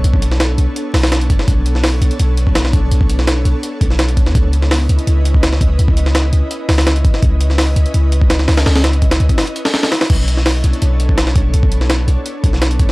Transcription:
<<
  \new Staff \with { instrumentName = "Ambient pad" } { \time 4/4 \key cis \phrygian \tempo 4 = 167 <b d' a' cis''>2~ <b d' a' cis''>8 r4. | <b d' a' cis''>2.~ <b d' a' cis''>8 r8 | <b d' a' cis''>2~ <b d' a' cis''>8 r4. | <cis' e' b' dis''>2.~ <cis' e' b' dis''>8 r8 |
<cis' e' b' dis''>2~ <cis' e' b' dis''>8 r4. | <cis' e' b' dis''>2.~ <cis' e' b' dis''>8 r8 | <cis' e' b' dis''>2~ <cis' e' b' dis''>8 r4. | <b d' a' cis''>2.~ <b d' a' cis''>8 r8 |
<b d' a' cis''>2~ <b d' a' cis''>8 r4. | }
  \new Staff \with { instrumentName = "808-style bass" } { \clef bass \time 4/4 \key cis \phrygian b,,4. b,,16 r8. b,,4 fis,,16 r16 | b,,4. b,,16 r16 b,,4. b,,8 | b,,4. b,,16 r8. b,,4~ b,,16 e,16 | cis,4. cis,16 r16 cis,4. cis,8 |
cis,4. cis,16 r8. cis,4 gis,,16 r16 | cis,4. cis,16 r16 cis,4. cis,8 | cis,4. cis,16 r2 r16 | b,,4. b,,16 r16 b,,4. b,,8 |
b,,4. b,,16 r8. b,,4 fis,,16 r16 | }
  \new DrumStaff \with { instrumentName = "Drums" } \drummode { \time 4/4 hh16 bd16 hh16 sn16 <hh sn>8 hh8 hh8 <hho sn>16 <hho sn>16 <hh sn>16 hh16 <hh bd>16 sn16 | <hh bd>8 hh16 sn16 <hho sn>8 hh16 hh16 hh8 hh16 bd16 <hh sn>16 sn16 <hh bd>8 | hh16 bd16 hh16 sn16 <hh sn>8 hh8 hh8 <hh bd>16 sn16 <hh sn>16 hh16 <hh bd>16 sn16 | <hh bd>8 hh16 sn16 <hho sn>8 hh16 hh16 hh8 hh16 bd16 <hh sn>16 sn16 <hh bd>8 |
hh16 bd16 hh16 sn16 <hh sn>8 hh8 hh8 <hho sn>16 <hho sn>16 <hh sn>16 hh16 <hh bd>16 sn16 | <hh bd>8 hh16 sn16 <hho sn>8 hh16 hh16 hh8 hh16 bd16 <hh sn>16 sn16 <hho sn>16 <hho sn>16 | <hho sn>16 <hho sn>16 <hh sn>16 hh16 <hh bd>16 <hh sn>16 hh16 <hh bd>16 <hho sn>16 hh16 hh16 <hho sn>16 <hho sn>16 <hho sn>16 <hho sn>16 <hho sn>16 | <cymc hh bd>8 hh16 sn16 <hho sn>8 hh16 hh16 hh8 hh16 bd16 <hh sn>16 sn16 <hh bd>8 |
hh16 bd16 hh16 sn16 <hh sn>8 hh8 hh8 <hh bd>16 sn16 <hh sn>16 hh16 <hh bd>8 | }
>>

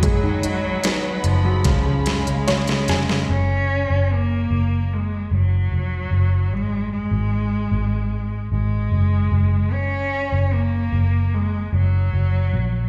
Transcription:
<<
  \new Staff \with { instrumentName = "String section" } { \time 4/4 \key fis \major \tempo 4 = 75 << { b''1 | r1 | r1 | r1 | } \\ { <gis' dis'' fis''>2 <gis' cis'' eis''>2 | r1 | r1 | r1 | } >> }
  \new Staff \with { instrumentName = "Steel-string acoustic guitar" } { \time 4/4 \key fis \major gis'8 dis'8 <b dis' gis'>4 cis8 gis'4. | r1 | r1 | r1 | }
  \new Staff \with { instrumentName = "Cello" } { \clef bass \time 4/4 \key fis \major fis4. eis4 gis4. | cis'4 ais4 gis8 fis4. | gis8 gis2 gis4. | cis'4 ais4 gis8 fis4. | }
  \new Staff \with { instrumentName = "Grand piano" } { \time 4/4 \key fis \major r2. cis''8 gis''8 | r1 | r1 | r1 | }
  \new Staff \with { instrumentName = "Grand piano" } { \clef bass \time 4/4 \key fis \major gis16 dis4. fis16 cis16 cis16 cis16 cis16 cis16 cis16 cis16 cis16 | r1 | r1 | r1 | }
  \new Staff \with { instrumentName = "Fingered electric bass" } { \clef bass \time 4/4 \key fis \major fis,,4. fis,,8 cis,4. eis,,8 | fis,,8. fis,,8. fis,,4 fis,,8 eis,,8 fis,,8 | gis,,8. gis,,8. gis,,4 gis,,8 fis,,8 fis,,8~ | fis,,8. fis,,8. fis,,4 fis,,8 fis,,8 ais,,8 | }
  \new DrumStaff \with { instrumentName = "Drums" } \drummode { \time 4/4 <hh bd>8 hh8 <hh sn>8 hh8 <hh bd sn>8 <hh sn>16 hh16 <hh sn>16 <hh sn>16 <hh sn>16 sn16 | r4 r4 r4 r4 | r4 r4 r4 r4 | r4 r4 r4 r4 | }
>>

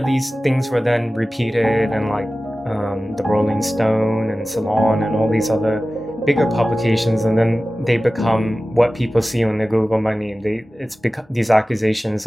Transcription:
<<
  \new Staff \with { instrumentName = "Felt piano" } { \time 3/4 \key des \major \tempo 4 = 111 << { aes''4 r2 | aes''8 r2 r8 | aes''8 r2 r8 | aes''8 r2 r8 |
aes''8 r2 r8 | <des, aes, f aes bes des'>2.~ | <des, aes, f aes bes des'>2. | } \\ { r8 des''8 aes'8 f''8 des''8 aes'8 | r16 f''16 aes''16 f''16 bes'16 f''16 ees''16 f''16 bes'16 c''16 bes'16 f''16 | r16 des''16 aes''16 des''16 bes'16 des''16 c''16 des''16 bes'16 c''16 bes'16 des''16 | r16 c''16 aes''16 c''16 bes'16 c''16 bes'16 c''16 bes'16 c''16 bes'16 c''16 |
r16 des''16 aes''16 des''16 bes'16 des''16 c''16 des''16 bes'16 c''16 bes'16 des''16 | r2. | r2. | } >> }
  \new Staff \with { instrumentName = "Felt piano" } { \clef bass \time 3/4 \key des \major des8 des'4 r4. | \tuplet 3/2 { <des, des>8 aes8 bes8 } r4 \tuplet 3/2 { r4 bes8 } | \tuplet 3/2 { <ges,, ges,>8 des8 bes8 } r4 \tuplet 3/2 { r4 bes8 } | \tuplet 3/2 { <aes,, aes,>8 ees8 bes8 } r4 \tuplet 3/2 { r4 bes8 } |
\tuplet 3/2 { <bes,, bes,>8 f8 bes8 } r4 \tuplet 3/2 { r4 bes8 } | r2. | r2. | }
>>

